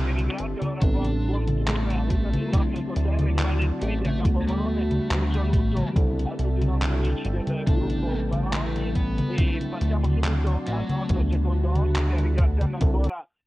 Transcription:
Already playing: C2 G3 C4 D4 E4 A4 E5 A5 C6
0.19 closed hi-hat, high conga
0.38 G1, closed hi-hat
0.62 closed hi-hat, high conga
0.80 A1 G3 B3 C4 D4 E4 A4 C6, kick, closed hi-hat, high conga
1.04 closed hi-hat, high conga
1.47 closed hi-hat, high conga
1.67 A3, clap, closed hi-hat, high conga
1.90 closed hi-hat, high conga
2.10 A3, kick, closed hi-hat
2.33 closed hi-hat, high conga
2.52 F#3 A3 C4 D4 E4 F#4 D5, kick, closed hi-hat, high conga
2.76 closed hi-hat, high conga
2.96 D2, closed hi-hat
3.19 closed hi-hat, high conga
3.39 clap, closed hi-hat, high conga
3.62 closed hi-hat, high conga
3.82 A1 A3, closed hi-hat
4.05 A3, closed hi-hat, high conga
4.23 D2 G3 A3 B3 D4 F#4 F#5 B5, kick, closed hi-hat, high conga
4.48 G3, closed hi-hat, high conga
4.68 A3
4.91 closed hi-hat, high conga
5.10 D2, clap, closed hi-hat, high conga
5.34 closed hi-hat, high conga
5.53 A1, kick, closed hi-hat
5.77 closed hi-hat, high conga
5.94 C2 G3 C4 D4 E4 A4 E5 G5 A5, kick, closed hi-hat, high conga
6.19 closed hi-hat, high conga
6.39 C2, closed hi-hat
6.62 closed hi-hat, high conga
6.82 clap, closed hi-hat, high conga
7.05 closed hi-hat, high conga
7.25 G1, closed hi-hat
7.47 closed hi-hat, high conga
7.66 A1 C3 G3 B3 D4 E4 A4 B4 A5, kick, closed hi-hat, high conga
7.90 closed hi-hat, high conga
8.33 closed hi-hat, high conga
8.52 A3, clap, closed hi-hat, high conga
8.76 closed hi-hat, high conga
8.95 B3, kick, closed hi-hat
9.18 closed hi-hat, high conga
9.37 F#3 A3 C4 D4 E4 F#4 D5 A5 C6, kick, closed hi-hat, high conga
9.61 closed hi-hat, high conga
9.81 D2, closed hi-hat
10.04 closed hi-hat, high conga
10.24 clap, closed hi-hat, high conga
10.47 closed hi-hat, high conga
10.66 A1 F#3, closed hi-hat
10.89 closed hi-hat, high conga
11.08 D2 G3 A3 B3 D4 F#4 F#5 B5, kick, closed hi-hat, high conga
11.32 closed hi-hat, high conga
11.75 closed hi-hat, high conga
11.95 clap, closed hi-hat, high conga
12.18 closed hi-hat, high conga
12.38 kick, closed hi-hat
12.61 closed hi-hat, high conga
12.79 C2 G3 C4 D4 E4 G4 A4 E5, kick, closed hi-hat, high conga
13.04 closed hi-hat, high conga

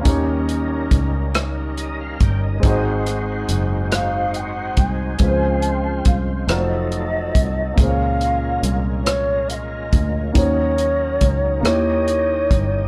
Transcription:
Already playing: A#4
0.01 G3 A#3 C#4 D#4 A#4
0.05 D#2 D#3 G4 C#5, kick, closed hi-hat
0.49 closed hi-hat
0.91 C#2, kick, closed hi-hat
1.34 cross-stick, closed hi-hat
1.77 D#5, closed hi-hat
2.00 F5
2.20 G1 G5, kick, closed hi-hat
2.44 D#5
2.60 G#1 G#2 G#3 C4 D#4, kick, closed hi-hat
2.65 G#3 D#4 F#4 C5
3.06 cross-stick, closed hi-hat
3.49 F#1, closed hi-hat
3.92 F5, cross-stick, closed hi-hat
4.34 G#5, closed hi-hat
4.40 F#5
4.77 C2 G#5, kick, closed hi-hat
5.19 C#2 F3 G#3 C4 C#4 F4 B4, kick, closed hi-hat
5.23 B4
5.28 C5
5.62 closed hi-hat
6.05 C2 F5, kick, closed hi-hat
6.47 F1 F3 F#3 A3 D#4 F4 F#4 A4 D5, cross-stick, closed hi-hat
6.52 A#4
6.58 C5
6.67 D#5
6.92 closed hi-hat
7.35 C2, kick, closed hi-hat
7.74 C#2 A#2 G#3 A#3 C4 C#4 F4 A#4 F5, kick, closed hi-hat
7.80 C#4 G#4 C5
7.88 C#5
8.21 closed hi-hat
8.63 C2, closed hi-hat
9.04 C#5, cross-stick, closed hi-hat
9.49 F5, closed hi-hat
9.53 D#5
9.93 D2, kick, closed hi-hat
10.32 D#2 D#3 F#3 A#3 C#4 D#4 F#4 A#4 C5 C#5, kick, closed hi-hat
10.43 C#5
10.78 closed hi-hat
11.21 C#2, kick, closed hi-hat
11.61 D#2 D#3 A#3 C#4 D#4 E4 F#4 G4 C#5 D#5
11.65 cross-stick, closed hi-hat
11.70 G4
12.08 closed hi-hat
12.51 G1, kick, closed hi-hat

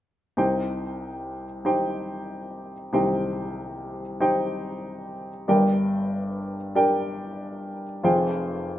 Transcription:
0.37 C2 C3 D#4 G4 C5 G5
1.65 D#4 G4 C5 G5
2.93 C2 C3 D#4 G4 C5 G5
4.20 D#4 G4 C5 G5
5.48 G1 G2 D4 G4 A#4 G5
6.75 D4 G4 A#4 G5
8.03 F1 F2 F4 G#4 C5 G5

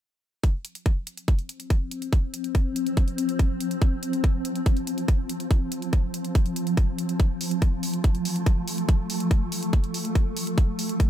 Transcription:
0.44 F3 C4, kick, closed hi-hat
0.65 closed hi-hat
0.75 closed hi-hat
0.86 kick, closed hi-hat
1.07 closed hi-hat
1.17 closed hi-hat
1.28 kick, closed hi-hat
1.39 closed hi-hat
1.49 closed hi-hat
1.60 closed hi-hat
1.70 kick, closed hi-hat
1.91 closed hi-hat
2.02 closed hi-hat
2.13 kick, closed hi-hat
2.34 closed hi-hat
2.44 closed hi-hat
2.55 kick, closed hi-hat
2.76 closed hi-hat
2.87 closed hi-hat
2.97 kick, closed hi-hat
3.08 closed hi-hat
3.18 closed hi-hat
3.29 closed hi-hat
3.39 kick, closed hi-hat
3.60 closed hi-hat
3.71 closed hi-hat
3.82 kick, closed hi-hat
4.03 closed hi-hat
4.13 closed hi-hat
4.24 kick, closed hi-hat
4.45 closed hi-hat
4.55 closed hi-hat
4.66 kick, closed hi-hat
4.77 closed hi-hat
4.87 closed hi-hat
4.98 closed hi-hat
5.08 kick, closed hi-hat
5.29 closed hi-hat
5.40 closed hi-hat
5.51 kick, closed hi-hat
5.72 closed hi-hat
5.82 closed hi-hat
5.93 kick, closed hi-hat
6.14 closed hi-hat
6.25 closed hi-hat
6.35 kick, closed hi-hat
6.46 closed hi-hat
6.56 closed hi-hat
6.67 closed hi-hat
6.77 kick, closed hi-hat
6.98 closed hi-hat
7.09 closed hi-hat
7.20 A3, kick, closed hi-hat
7.41 open hi-hat
7.51 closed hi-hat
7.62 kick, closed hi-hat
7.83 open hi-hat
7.94 closed hi-hat
8.04 kick, closed hi-hat
8.15 closed hi-hat
8.25 open hi-hat
8.36 closed hi-hat
8.46 kick, closed hi-hat
8.68 open hi-hat
8.78 closed hi-hat
8.89 kick, closed hi-hat
9.10 open hi-hat
9.20 closed hi-hat
9.31 kick, closed hi-hat
9.52 open hi-hat
9.63 closed hi-hat
9.73 kick, closed hi-hat
9.84 closed hi-hat
9.94 open hi-hat
10.05 closed hi-hat
10.15 kick, closed hi-hat
10.37 open hi-hat
10.47 closed hi-hat
10.58 kick, closed hi-hat
10.79 open hi-hat
10.89 closed hi-hat
11.00 kick, closed hi-hat

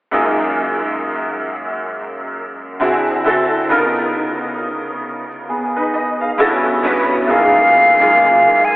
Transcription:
0.11 F#2 G#3 A#3 D#4 F4 G#4
2.80 D3 C4 E4 F#4 G#4
3.24 D3 C4 E4 F#4 A4
3.69 C#3 B3 D#4 F4 A#4
5.49 B3 G#4
5.76 D#4 B4
5.94 D#5
6.21 G#4 F5
6.38 G2 B3 C#4 E4 F#4 A4
6.83 G2 B3 C#4 E4 F#4 B4
7.24 F#2 E5
7.28 G#3 A#3 D#4 F4 G#4 F5
7.99 F#2 G#3 A#3 D#4 F4 G#4
8.65 G#5

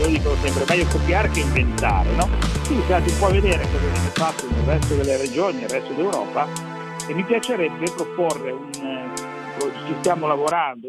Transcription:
Already playing: D2 F3 D4 A4 C5
0.04 cross-stick, closed hi-hat
0.16 F2, kick
0.48 open hi-hat
0.59 cross-stick
0.69 snare, clap
0.81 D2, closed hi-hat
0.91 cross-stick, closed hi-hat
1.25 D2, cross-stick
1.35 open hi-hat
1.56 D2 B4, kick
1.68 A1
1.78 cross-stick, closed hi-hat
1.90 kick
2.22 kick, closed hi-hat
2.33 cross-stick
2.43 snare, clap
2.55 D2, cross-stick, closed hi-hat
2.65 closed hi-hat
2.98 D2, cross-stick
3.09 open hi-hat
3.30 kick
3.52 kick, cross-stick, closed hi-hat
3.64 F2, kick
3.96 open hi-hat
4.07 cross-stick
4.17 snare, clap
4.29 closed hi-hat
4.39 cross-stick, closed hi-hat
4.51 D2
4.61 high tom
4.72 cross-stick, high tom
4.82 D2, open hi-hat, mid tom
4.94 mid tom
5.04 E3 C4 A4 B4, crash
5.26 closed hi-hat
5.69 closed hi-hat
6.13 closed hi-hat
6.56 closed hi-hat
6.78 B3
7.00 closed hi-hat
7.43 closed hi-hat
7.87 closed hi-hat
7.98 closed hi-hat
8.30 closed hi-hat
8.52 D3 C4 F4 A4
8.74 closed hi-hat
9.17 closed hi-hat
9.61 closed hi-hat
10.04 closed hi-hat
10.26 A#3 F4 A#4
10.48 closed hi-hat

